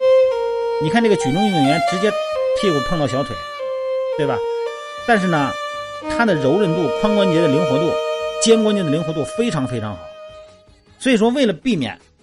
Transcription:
Already playing: C5
0.31 A#4
1.20 G5
1.65 F5
1.87 D5
2.10 D#5
2.35 C5
2.58 D5
3.07 D5
3.59 C5
4.12 A#4
4.67 D5
6.04 D#4
6.25 A#4 D#5

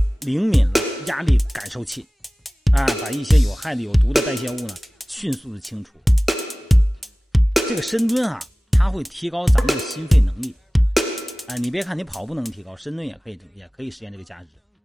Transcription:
0.22 closed hi-hat
0.54 kick, closed hi-hat
0.75 snare, closed hi-hat
1.07 closed hi-hat
1.28 kick
1.40 closed hi-hat
1.50 closed hi-hat
1.55 closed hi-hat
1.60 closed hi-hat
1.66 closed hi-hat
1.92 closed hi-hat
2.24 closed hi-hat
2.46 closed hi-hat
2.67 kick
2.77 closed hi-hat
2.88 snare, closed hi-hat
2.99 closed hi-hat
3.06 closed hi-hat
3.13 closed hi-hat
3.30 kick, closed hi-hat, crash
3.62 closed hi-hat
3.94 kick
4.16 snare, closed hi-hat
4.37 closed hi-hat
4.48 closed hi-hat
4.58 closed hi-hat
4.69 closed hi-hat
4.76 closed hi-hat
4.83 closed hi-hat
5.01 closed hi-hat
5.33 closed hi-hat
5.65 closed hi-hat
6.07 kick, closed hi-hat
6.18 closed hi-hat
6.28 snare
6.39 closed hi-hat
6.50 closed hi-hat
6.71 kick, closed hi-hat
7.03 closed hi-hat
7.35 kick
7.56 snare, closed hi-hat
7.77 closed hi-hat
7.88 closed hi-hat
7.99 closed hi-hat
8.09 closed hi-hat
8.16 closed hi-hat
8.23 closed hi-hat
8.41 closed hi-hat
8.73 kick, closed hi-hat
9.05 closed hi-hat
9.48 kick, closed hi-hat
9.58 cross-stick, closed hi-hat
9.69 snare
9.79 closed hi-hat
9.91 closed hi-hat
10.11 kick, closed hi-hat
10.43 closed hi-hat
10.75 kick
10.97 snare, closed hi-hat
11.18 closed hi-hat
11.28 closed hi-hat
11.39 closed hi-hat
11.50 closed hi-hat
11.57 closed hi-hat
11.64 closed hi-hat
11.82 closed hi-hat
12.13 closed hi-hat
12.46 closed hi-hat

